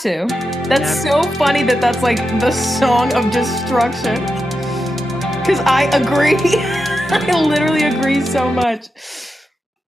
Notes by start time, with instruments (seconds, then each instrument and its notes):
0.28 string section F2 C3 A3 G4, clean electric guitar F3 A3 C4 G4, closed hi-hat
0.41 closed hi-hat
0.53 closed hi-hat
0.65 closed hi-hat
0.76 closed hi-hat
0.88 closed hi-hat
1.11 closed hi-hat
1.23 closed hi-hat
1.35 closed hi-hat
1.45 clean electric guitar F3 A3 C4 G4, closed hi-hat
1.58 closed hi-hat
1.70 closed hi-hat
1.82 closed hi-hat
1.93 closed hi-hat
2.05 closed hi-hat
2.16 clean electric guitar F3 A3 C4 G4, string section A4, closed hi-hat
2.29 closed hi-hat
2.40 closed hi-hat
2.52 closed hi-hat
2.64 closed hi-hat
2.75 closed hi-hat
2.99 closed hi-hat
3.11 closed hi-hat
3.22 closed hi-hat
3.33 clean electric guitar F3 A3 C4 G4, closed hi-hat
3.46 closed hi-hat
3.57 closed hi-hat
3.69 closed hi-hat
3.81 closed hi-hat
3.93 closed hi-hat
4.03 string section C2 G3 F4, clean electric guitar F3 G3 C4 G4, closed hi-hat
4.16 closed hi-hat
4.28 closed hi-hat
4.39 closed hi-hat
4.51 closed hi-hat
4.63 closed hi-hat
4.86 closed hi-hat
4.98 closed hi-hat
5.10 closed hi-hat
5.20 clean electric guitar F3 G3 C4 G4, closed hi-hat
5.33 closed hi-hat
5.45 closed hi-hat
5.57 closed hi-hat
5.68 closed hi-hat
5.80 closed hi-hat
5.91 clean electric guitar F3 G3 C4 G4, closed hi-hat
6.04 closed hi-hat
6.15 closed hi-hat
6.27 closed hi-hat
6.39 closed hi-hat
6.51 closed hi-hat
6.74 closed hi-hat
6.86 closed hi-hat
6.97 closed hi-hat
7.08 clean electric guitar F3 G3 C4 A4, closed hi-hat
7.20 clean electric guitar F3 G3 C4 A4, closed hi-hat
7.33 closed hi-hat
7.44 closed hi-hat
7.56 closed hi-hat
7.68 closed hi-hat
7.78 string section F2 F3 A3 G4, clean electric guitar F3 A3 C4 G4, closed hi-hat
7.91 closed hi-hat
8.03 closed hi-hat
8.15 closed hi-hat
8.26 closed hi-hat
8.38 closed hi-hat